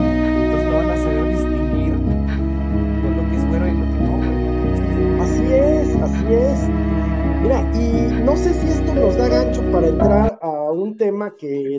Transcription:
Already playing: D#4 D#5
0.00 B1 F#3 D#4
0.35 F#4
0.69 D#5
1.03 F#4
1.38 D#4
1.73 F#2
2.05 C#2 E3 G#3 E4 D#5
2.38 E4
2.71 G#2
3.03 E4
3.37 C#4
3.68 E4
3.99 B1 D#3 F#3 D#4
4.32 F#4
4.64 F#2
4.97 F#4
5.29 D#4
5.62 F#4
5.92 C#2 E3 G#3 E4
6.26 E4
6.58 G#2
6.91 E4
7.24 C#4
7.58 E4
7.91 B1 D#3 F#3 F#4 D#5
8.28 F#4
8.62 F#2
8.96 F#4 C#5
9.30 D#4 D#5
9.66 F#4
10.00 C#2 G#3 C#4 C#5 E5

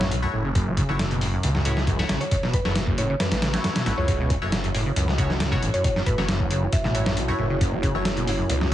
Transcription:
Already playing: A1
0.00 F#2 C#5, snare
0.11 B1 C#3, closed hi-hat
0.22 F#2 A3 E4 F#4 C#5
0.33 F#1 A2
0.45 C#3
0.55 F#2, kick, closed hi-hat
0.67 A3
0.77 C#3, kick, closed hi-hat
0.89 F#1 F#3 A3 E4 F#4 C#5
0.99 F#2, snare, closed hi-hat
1.11 B2, closed hi-hat
1.21 F#2, open hi-hat
1.34 F#2
1.43 C#2 C#3, closed hi-hat
1.55 F#2, snare
1.65 A2 A3 E4 F#4 C#5, closed hi-hat
1.77 C#3, snare
1.87 F#2, kick, closed hi-hat
1.99 A3 E4 F#4 C#5, snare
2.09 A1 C#3, snare, closed hi-hat
2.21 F#3 C#5, closed hi-hat
2.31 F#2 C#5, kick, closed hi-hat
2.43 B2, snare
2.54 F#2 B4, kick, closed hi-hat
2.65 F#1 F#2 A3 E4 F#4 C#5, snare
2.76 C#3, snare, closed hi-hat
2.87 F#2, kick
2.98 A2 C#5, closed hi-hat
3.10 C#3 C#5
3.20 F#2 B4, snare, closed hi-hat
3.32 A1 A3 B4, snare, closed hi-hat
3.42 C#3, snare, closed hi-hat
3.53 F#3 A3 E4 F#4 C#5, snare, closed hi-hat
3.64 F#2, snare, closed hi-hat
3.76 B2, snare, closed hi-hat
3.86 A1 F#2 A3 E4 F#4 C#5, snare, closed hi-hat
3.98 C#2 F#2 C#5
4.08 F#2 A3 E4 F#4 C#5, kick, closed hi-hat
4.20 B2
4.30 F#2, kick, closed hi-hat
4.42 F#1 F#2 A3 E4 F#4 C#5
4.52 C#3, snare, closed hi-hat
4.64 F#2, closed hi-hat
4.74 A2, open hi-hat
4.86 C#3
4.96 C#2 F#2, closed hi-hat
5.08 A3, snare
5.18 C#3 A3 E4 F#4 C#5, kick, closed hi-hat
5.30 F#3, snare
5.40 F#2, snare, closed hi-hat
5.52 B2 A3 E4 F#4 C#5, kick
5.62 A1 F#2, closed hi-hat
5.74 F#2 C#5, closed hi-hat
5.84 C#3 C#5, kick, closed hi-hat
5.96 F#2, snare
6.06 A2 B4, kick, closed hi-hat
6.18 F#1 C#3 A3 E4 F#4 C#5, snare
6.28 F#2, snare, closed hi-hat
6.40 A3, kick
6.51 C#3, closed hi-hat
6.62 F#3
6.73 F#2 E5, kick, closed hi-hat
6.84 A1 B2 E5, snare
6.94 F#2 A3 E4 F#4 C#5, closed hi-hat
7.06 F#2 C#5, snare
7.16 B1 C#3, closed hi-hat
7.28 F#2 A3 E4 F#4 C#5
7.38 F#1 A2
7.50 C#3
7.60 F#2, kick, closed hi-hat
7.72 A3
7.82 C#3, kick, closed hi-hat
7.94 F#1 F#3 A3 E4 F#4 C#5
8.05 F#2, snare, closed hi-hat
8.16 B2, closed hi-hat
8.27 F#2, open hi-hat
8.38 F#2
8.49 C#2 C#3, closed hi-hat
8.61 F#2, snare

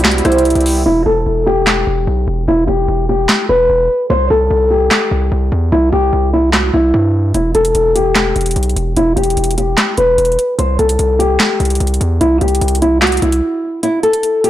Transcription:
Already playing: C2 B2 C3 G3 E4
0.05 F#4, snare, clap, closed hi-hat
0.11 closed hi-hat
0.18 closed hi-hat
0.25 C2 E4 C5, cross-stick, closed hi-hat
0.32 closed hi-hat
0.38 closed hi-hat
0.45 closed hi-hat
0.50 closed hi-hat
0.55 C2, closed hi-hat
0.60 closed hi-hat
0.66 open hi-hat
0.86 E1 E4
1.06 E1 A4
1.26 E1
1.47 G4
1.67 snare, clap
1.87 E1
2.07 B1
2.27 E1
2.48 E1 E4
2.67 E1 G4
2.88 E1
3.09 G4
3.29 snare, clap
3.49 E1 B4
3.69 E1
4.10 C2 C5
4.30 C2 A4
4.50 C2
4.71 G4
4.91 snare, clap
5.11 C2
5.32 C2
5.52 E2
5.72 C2 E4
5.92 C2 G4
6.13 C2
6.33 E4
6.53 F#4, snare, clap
6.74 C2 E4
6.94 G2
7.34 E1 E4, closed hi-hat
7.55 E1 A4, closed hi-hat
7.65 closed hi-hat
7.75 E1, closed hi-hat
7.95 G4, closed hi-hat
8.15 snare, clap, closed hi-hat
8.36 E1, closed hi-hat
8.41 closed hi-hat
8.46 closed hi-hat
8.51 closed hi-hat
8.56 B1, closed hi-hat
8.63 closed hi-hat
8.69 closed hi-hat
8.76 E1, closed hi-hat
8.96 E1 E4, closed hi-hat
9.16 E1 G4, closed hi-hat
9.24 closed hi-hat
9.30 closed hi-hat
9.37 E1, closed hi-hat
9.44 closed hi-hat
9.51 closed hi-hat
9.58 G4, closed hi-hat
9.78 snare, clap, closed hi-hat
9.97 E1 B4, closed hi-hat
10.18 E1, closed hi-hat
10.25 closed hi-hat
10.32 closed hi-hat
10.39 closed hi-hat
10.58 C2 C5, closed hi-hat
10.79 C2 A4, closed hi-hat
10.89 closed hi-hat
10.99 C2, closed hi-hat
11.19 G4, closed hi-hat
11.40 snare, clap, closed hi-hat
11.60 C2, closed hi-hat
11.65 closed hi-hat
11.70 closed hi-hat
11.75 closed hi-hat
11.80 C2, closed hi-hat
11.87 closed hi-hat
11.94 closed hi-hat
12.01 E2, closed hi-hat
12.21 C2 E4, closed hi-hat
12.41 C2 G4, closed hi-hat
12.48 closed hi-hat
12.55 closed hi-hat
12.61 C2, closed hi-hat
12.68 closed hi-hat
12.75 closed hi-hat
12.82 E4, closed hi-hat
13.02 F#4, snare, clap, closed hi-hat
13.07 closed hi-hat
13.12 closed hi-hat
13.17 closed hi-hat
13.22 C2 E4, closed hi-hat
13.32 closed hi-hat
13.83 E4, closed hi-hat
14.03 A4, closed hi-hat
14.13 closed hi-hat
14.23 closed hi-hat
14.44 G4, closed hi-hat

